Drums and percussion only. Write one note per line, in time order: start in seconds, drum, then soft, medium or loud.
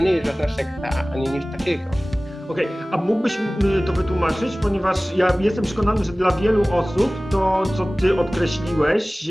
0.24 snare loud
0.24 closed hi-hat medium
0.43 kick medium
0.57 closed hi-hat medium
0.91 closed hi-hat medium
1.25 closed hi-hat medium
1.59 snare loud
1.59 closed hi-hat medium
1.92 kick medium
1.92 snare soft
1.92 open hi-hat soft
2.13 kick loud
3.61 kick loud
3.61 closed hi-hat medium
3.95 kick medium
3.95 closed hi-hat medium
4.29 snare loud
4.29 closed hi-hat medium
4.62 kick medium
4.62 closed hi-hat medium
4.95 snare soft
4.95 closed hi-hat medium
5.29 kick medium
5.29 closed hi-hat medium
5.64 snare loud
5.64 closed hi-hat medium
5.83 kick medium
5.96 kick medium
5.96 closed hi-hat medium
6.30 kick loud
6.30 closed hi-hat medium
6.64 kick medium
6.64 closed hi-hat medium
6.98 snare loud
6.98 closed hi-hat medium
7.31 kick medium
7.31 closed hi-hat medium
7.65 closed hi-hat medium
7.99 kick loud
7.99 closed hi-hat medium
8.33 snare loud
8.33 closed hi-hat medium
8.66 closed hi-hat medium